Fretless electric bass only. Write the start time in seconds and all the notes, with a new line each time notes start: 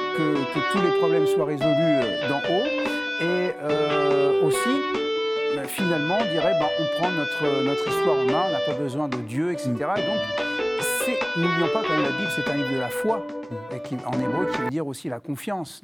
Already playing: E2
1.61 B1
3.69 E2
5.78 B1
7.87 E2
9.96 B1
12.05 B1
14.13 B1